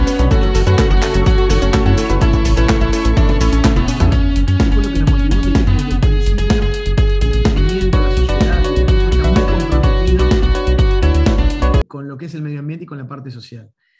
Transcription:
Already playing: B3 C#4 D4 F#4 B4 F#5 B5
0.07 B3, open hi-hat, cabasa
0.19 B1 F#3 B3 D4 F#4 C#5, closed hi-hat, cabasa
0.31 F#3 A3 C#4 F#4 A4 C#5 C#6, kick, closed hi-hat, cabasa
0.43 F#3, closed hi-hat
0.55 F#1 A4, open hi-hat, cabasa
0.67 F#2 A3 C#4 F#4 B4, closed hi-hat, cabasa
0.79 A4, kick, snare, clap, closed hi-hat, cabasa
0.90 F#1 F#4 F#5, cabasa
1.02 A3 C#4 F#4 A4, clap, open hi-hat, cabasa
1.14 F#1 F#3, closed hi-hat, cabasa
1.26 F#3 F#4, kick, closed hi-hat, cabasa
1.38 F#3, closed hi-hat
1.50 F#1 F#4 A4, snare, open hi-hat, cabasa
1.62 F#1 A3 C#4 F#4 C#5, closed hi-hat, cabasa
1.74 A3 C#4 F#4 A4, kick, snare, clap, closed hi-hat, cabasa
1.86 F#2 E4 F#5, closed hi-hat
1.98 A3, open hi-hat, cabasa
2.10 F#1 F#3 A3 C#4 F#4 B4, closed hi-hat, cabasa
2.21 E3 A3 C#4 E4 A4 E5 C#6, kick, closed hi-hat, cabasa
2.33 E3, kick, closed hi-hat, cabasa
2.45 A1 A4, open hi-hat, cabasa
2.57 A1 A3 C#4 E4 B4, closed hi-hat, cabasa
2.69 A4, kick, snare, clap, closed hi-hat, cabasa
2.81 A1 E4 E5, closed hi-hat, cabasa
2.93 A3 C#4 E4 A4, open hi-hat, cabasa
3.05 A1 E3, closed hi-hat, cabasa
3.17 E3 D4, kick, closed hi-hat, cabasa
3.29 E3, snare, closed hi-hat
3.40 A1 A3 C#4 E4 A4, open hi-hat, cabasa
3.52 A1 C#4, closed hi-hat, cabasa
3.64 A3 C#4 E4 A4, kick, snare, clap, closed hi-hat, high tom, cabasa
3.76 E1 B3 E4, closed hi-hat, high tom, cabasa
3.88 C#4, open hi-hat, cabasa
4.00 A1 E3 A3 C#4 E4 A4, closed hi-hat, mid tom, cabasa
4.12 C#4, kick, closed hi-hat
4.36 F#1, closed hi-hat
4.48 F#2 C#4, closed hi-hat
4.60 kick, snare, closed hi-hat
4.72 F#1 C#4, closed hi-hat
4.84 closed hi-hat
4.95 F#1, closed hi-hat
5.07 C#4, kick, closed hi-hat
5.19 closed hi-hat
5.31 F#1 C#4, snare, closed hi-hat
5.43 F#1, closed hi-hat
5.55 kick, snare, closed hi-hat
5.67 F#2 B3, closed hi-hat
5.79 closed hi-hat
5.91 F#1, closed hi-hat
6.03 G#4, kick, closed hi-hat
6.26 F#1, closed hi-hat
6.38 F#1 G#4, closed hi-hat
6.50 kick, snare, closed hi-hat
6.62 F#1 G#4, closed hi-hat
6.74 closed hi-hat
6.86 F#1, closed hi-hat
6.98 G#4, kick, closed hi-hat
7.09 closed hi-hat
7.21 A1 G#4, closed hi-hat
7.33 A1, closed hi-hat
7.45 kick, snare, closed hi-hat
7.57 F#1 F#4, closed hi-hat
7.69 closed hi-hat
7.81 F#1, closed hi-hat
7.93 D4 F#4 B4 C#5, kick, closed hi-hat
8.17 B1, closed hi-hat
8.29 F#1 D4 F#4 B4 D5, closed hi-hat
8.41 kick, snare, closed hi-hat
8.52 B1 F#4, closed hi-hat
8.64 D4 F#4 B4 C#5, closed hi-hat
8.76 B1, closed hi-hat
8.88 F#4, kick, closed hi-hat
9.00 closed hi-hat
9.12 B1 F#4, snare, closed hi-hat
9.24 B1 D4 F#4 B4 E5, closed hi-hat
9.36 D4 F#4 B4 C#5, kick, snare, closed hi-hat
9.48 F#1 E4, closed hi-hat
9.60 closed hi-hat
9.72 B1 D4 F#4 B4 D5, closed hi-hat
9.83 D4 F#4 B4 C#5, kick, closed hi-hat
10.07 B1, closed hi-hat
10.19 B1 D4 F#4 B4 D5, closed hi-hat
10.31 kick, snare, closed hi-hat
10.43 B1 F#4, closed hi-hat
10.55 D4 F#4 B4 C#5, closed hi-hat
10.67 B1, closed hi-hat
10.79 F#4, kick, closed hi-hat
10.91 closed hi-hat
11.02 D2 D4 E4 F#4 B4 C#5, closed hi-hat
11.14 D2, closed hi-hat
11.26 D4 F#4 B4 C#5, kick, snare, closed hi-hat
11.38 B1 D4, closed hi-hat
11.50 closed hi-hat
11.62 B1 D4 F#4 B4 C#5, closed hi-hat
11.74 E4 G#4 B4 C#5 E5 B5, kick, closed hi-hat

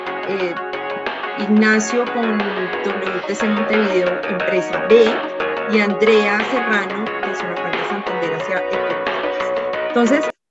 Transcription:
Already playing: C#3 F#3 G#3 F#4 G#4
0.06 F#1 F#3 G#3 C#4 F#4 G#4 C#5, closed hi-hat
0.23 F#1 G#3, closed hi-hat
0.40 F#1 F#3, kick, closed hi-hat
0.57 F#4, closed hi-hat
0.73 F#1 F#3 G#3 C#4 F#4 G#4 C#5, closed hi-hat
0.90 F#1 G#3, closed hi-hat
1.06 F#1 F#3, kick, snare, closed hi-hat
1.23 G#3 C#4 F#4 G#4 C#5, closed hi-hat
1.40 F#1 F#3, closed hi-hat
1.57 F#1 G#3, closed hi-hat
1.73 F#1 F#3 G#3 C#4 F#4 G#4 C#5, kick, closed hi-hat
1.90 F#4, snare, closed hi-hat
2.07 F#1 F#3 G#3 C#4 F#4 G#4 B4, closed hi-hat
2.23 F#2 F#4, closed hi-hat
2.40 F#1 F#4 G#4, kick, snare, closed hi-hat
2.56 G#3 C#4 F#4 G#4 C#5, closed hi-hat, high tom
2.73 F#1 F#4 B4, closed hi-hat, mid tom
2.90 F#2 G#3, closed hi-hat, mid tom
3.06 D#2 C#3 F#3 A#3 D#4 F#4 C#5, kick, closed hi-hat, crash, shaker
3.23 D#4, closed hi-hat
3.40 D#2 F#3 C#4 D#4 F#4 A#4 C#5, closed hi-hat, shaker
3.57 D#2 A#3, closed hi-hat, shaker
3.73 D#2 F#3, snare, closed hi-hat, shaker
3.90 C#4 D#4 F#4 A#4 C#5, closed hi-hat
4.06 D#2 F#3, closed hi-hat, shaker
4.23 D#2 A#3, closed hi-hat, shaker
4.39 D#2 F#3 C#4 D#4 F#4 A#4 C#5 D#5, kick, closed hi-hat, shaker
4.56 D#4, closed hi-hat
4.73 D#2 F#3 C#5, closed hi-hat, shaker
4.90 A#1 A#3 C#4 D#4 F#4 A#4 C#5, closed hi-hat, shaker
5.06 D#2 F#3, snare, closed hi-hat, shaker
5.23 D#4, closed hi-hat
5.40 D#2 F#3 G#3 C#4 F#4 G#4 A#4 C#5, closed hi-hat, shaker
5.57 D#2 A#3, closed hi-hat, shaker
5.73 C#2 C#3 F#3 G#3 G#4, kick, closed hi-hat, shaker
5.90 F#4, closed hi-hat
6.07 C#2 F#3 G#3 C#4 F#4 G#4 C#5, closed hi-hat, shaker
6.23 C#2 G#3, closed hi-hat, shaker
6.40 C#2 F#3 F#4, snare, closed hi-hat, shaker
6.56 G#3 C#4 F#4 G#4 C#5, closed hi-hat, shaker
6.73 C#2 F#3, closed hi-hat, shaker
6.90 C#2 G#3, closed hi-hat, shaker
7.06 C#2 F#3 G#3 C#4 F#4 G#4 C#5, kick, closed hi-hat, shaker
7.23 F#4, snare, closed hi-hat
7.40 C#2 F#3, kick, closed hi-hat, shaker
7.56 G#1 G#3 C#4 F#4 G#4 C#5, closed hi-hat, shaker
7.73 C#2 F#3 G#4, snare, closed hi-hat, shaker
7.90 F#4, closed hi-hat, shaker
8.06 C#2 F#3 B3 D#4 F#4 B4 A#5, closed hi-hat, shaker
8.23 C#2 G#3, closed hi-hat, shaker
8.40 B1 B2 F#3 B3 C#5, kick, closed hi-hat, shaker
8.57 D#4, closed hi-hat
8.73 B1 F#3 B3 D#4 F#4 A#4 B4, closed hi-hat, shaker
8.90 B1 A#3, closed hi-hat, shaker
9.07 B1 F#3, snare, closed hi-hat, shaker
9.23 B3 D#4 F#4 A#4 B4, closed hi-hat
9.40 B1 F#3, closed hi-hat, shaker
9.57 B1 A#3, closed hi-hat, shaker
9.73 B1 F#3 B3 D#4 F#4 A#4 B4 D#5, kick, closed hi-hat, shaker
9.90 D#4, closed hi-hat
10.07 B1 F#3 D#5, closed hi-hat, shaker
10.23 F#1 A#3 B3 D#4 F#4 A#4 B4, closed hi-hat, shaker

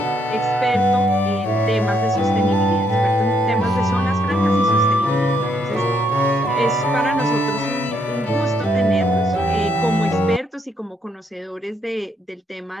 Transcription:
Already playing: B3 A4
0.00 B2 D4 B4 F#5
0.74 G2 B4
1.10 D5
1.46 A2 C#5 E5
1.82 F#5
2.13 B3 E4 B4
2.18 G2 B4 G5
2.53 A5
2.89 A2 B4 G5
3.26 A5
3.60 F#2 G4 B5
3.96 C#6
4.27 B3 E4 B4
4.32 G2 B4 D6
4.68 A2
5.04 C#3 B4
5.39 B2
5.71 C#4 F#4
5.76 A#2 A#4 C#6
6.11 C#3 C#5
6.42 D4 F#4
6.47 B2 D5 B5
6.83 C#3 A5
7.19 D3 E5 B5
7.55 C#3
7.91 B2 D5
8.26 A2 A4 D5
8.60 G2 B3 D4 G4 B4
8.65 G2 E5
9.01 F#2 F#5
9.33 C#4 E4 G4
9.37 E2 E5 G5
9.74 E3
10.07 C#4 F#4
10.11 F#2 A#4 C#5

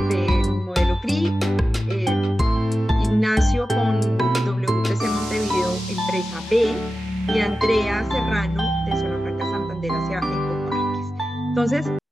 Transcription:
Already playing: G2 G3 B3 D4 G4
0.11 closed hi-hat
0.28 G2 G3 B3 D4 G4 B5, kick
0.44 closed hi-hat
0.76 F#2 A5, kick, snare, closed hi-hat
1.09 G2, closed hi-hat
1.41 G3 B3 D4 G4, snare, closed hi-hat
1.59 A2, kick, cross-stick
1.74 snare, closed hi-hat
2.06 G2 G3 B3 D4 G4 G5, closed hi-hat
2.39 A2 A3 C4 E4 A4 C6, kick, closed hi-hat
2.72 closed hi-hat
2.89 A2 A3 C4 E4 A4 A5, kick
3.05 closed hi-hat
3.37 G2 G5, kick, closed hi-hat
3.69 A2 A3 C4 E4 A4 G5, closed hi-hat
4.02 closed hi-hat
4.19 B2 A3 C4 E4 A4 B5, cross-stick
4.35 snare, closed hi-hat
4.67 A2 A3 C4 E4 A4 C6, closed hi-hat
4.85 snare
5.00 D2 A2 F#3 A3 D4 F#4 A4 D6, downlifter
5.50 A3 D4 F#4 A4 B5
5.98 A5
6.63 A3 D4 F#4 A4
7.28 A3 D4 F#4 A4 G5
7.60 C2 G2 E3 G3 C4 E4 G4 C6
8.10 G3 C4 E4 G4 A5
8.59 G5
8.91 G3 C4 E4 G4 G5
9.41 G3 C4 E4 G4 B5
9.89 G3 C4 E4 G4 C6
10.21 D3 G3 B3 D4 G4 D6
10.71 G3 B3 D4 G4 B5
11.19 A5
11.84 G3 B3 D4 G4

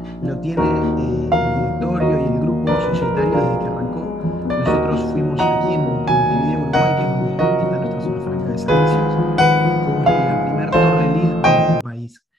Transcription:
Already playing: A#1 A#4
0.22 F3 D4 F4
0.57 D#1 D#2 D#4 F#4 A#4
0.83 A#2
1.08 F#3
1.32 F3 A#4 F5
1.57 F#3
1.80 A#3
2.00 F#3 F#4 A#4 D#5
2.25 A#2
2.47 A#3
2.67 A#1 A#4 B4 D5
2.83 B4
2.92 F2
3.02 A#4
3.14 G#3 G#4
3.33 F#3 D4 F4 A#4
3.57 G#3
3.80 B3
4.01 G#3
4.23 F2
4.45 B3
4.50 D5
4.66 D#1 D#2 F#4 A#4 D#5
4.91 A#2
5.16 F#3
5.39 F3 D#5 F#5 A#5
5.64 F#3
5.86 A#3
6.07 F#3 G#5
6.30 A#2
6.54 A#3
6.73 F#1 A#4 D#5 F#5
6.98 F#2
7.20 F#3
7.39 F3 F#4 A#4 D#5
7.63 F#3
7.84 A#3
8.05 F#3
8.26 F#2
8.48 A#3
8.68 G#1 F4 G#4 B4
8.92 G#2
9.18 F3
9.38 D#3 B4 F#5
9.65 F3
9.87 G#3
10.06 F3 G#4 B4 F5
10.29 G#2
10.52 G#3
10.72 A1 F4 A4 C5
10.98 A2
11.23 F3
11.44 D#3 C5 D#5 G5
11.68 F3

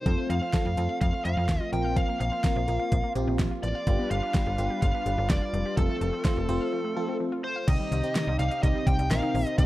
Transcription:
Already playing: C5
0.06 F2 F3 A3 C4 F4 A4, kick, closed hi-hat
0.18 A3
0.30 F2 F3 F5, closed hi-hat
0.41 C4
0.53 F3 C4 F4 A4, kick, snare, closed hi-hat
0.65 F2 F4
0.77 F2 C4 F4 A4, closed hi-hat
0.89 F5
1.01 F2 F3 F5, kick, closed hi-hat
1.13 A3
1.25 F2 F3 F5, closed hi-hat
1.37 F2 C4
1.49 D#2 F3, kick, snare, closed hi-hat
1.61 F4
1.72 A#1 F3 A#3 C4 F4 A#4 G5, closed hi-hat
1.84 F5
1.96 F3 F5, kick, closed hi-hat
2.08 A#3
2.20 A#1 F3 F5, closed hi-hat
2.32 C4
2.44 F3 C4 F4 A#4, kick, snare, closed hi-hat
2.56 A#1 F4
2.68 A#1 C4 F4 A#4, closed hi-hat
2.80 F5
2.91 A#1 F3, kick, closed hi-hat
3.03 A#3
3.15 A#1 F3 C4 F4 G4, closed hi-hat
3.27 A#1 C4
3.39 A#1 F3, kick, snare, closed hi-hat
3.51 F4
3.63 A1 F3 D5, closed hi-hat
3.75 F5
3.87 G1 G3 B3 D4 F4 G4 B4, kick, closed hi-hat
3.99 B3
4.11 G1 G3 F5, closed hi-hat
4.23 D4
4.34 G3 B3 F4 G4, kick, snare, closed hi-hat
4.47 G1 F4
4.58 G1 B3 F4 G4, closed hi-hat
4.70 G4
4.82 G1 G3 F5, kick, closed hi-hat
4.94 B3
5.06 G1 G3, closed hi-hat
5.18 G1 D4
5.29 F1 G3 D5, kick, snare, closed hi-hat
5.42 F4
5.53 F1 G3, closed hi-hat
5.66 G4
5.77 F1 F3 A3 C4 F4 A4, kick, closed hi-hat
5.89 A3
6.01 F1 F3, closed hi-hat
6.13 C4
6.25 F3 C4 F4 C5, kick, snare, closed hi-hat
6.37 F1 F4
6.49 F1 C4 F4 C5, closed hi-hat
6.61 F5
6.72 F3
6.84 A3
6.96 F3 C4 F4 A4
7.08 C4
7.20 F3
7.32 F4
7.44 F3 C5
7.56 F5
7.68 C2 C3 D#3 C4 D#4 G4 D#5, kick, closed hi-hat, crash
7.80 G3
7.92 C2 D#3, closed hi-hat
8.04 C4 D#4 G4, closed hi-hat
8.15 D#3, snare, closed hi-hat
8.27 C2 D#4
8.39 C2 C4 D#4 G4 F5, closed hi-hat
8.51 D#5, closed hi-hat
8.63 C2 D#3 C4 D#4 G4 D#5, kick, closed hi-hat
8.75 G3
8.86 C2 D#3 G5, kick, closed hi-hat
8.99 C2, closed hi-hat
9.10 A#1 D#3 C4 D#4 A#4 F5, snare, closed hi-hat
9.23 D#4
9.34 A#1 D#3, open hi-hat
9.47 D#5, closed hi-hat
9.58 C2 D#3 C4 D#4 G4 A4 D#5, kick, closed hi-hat

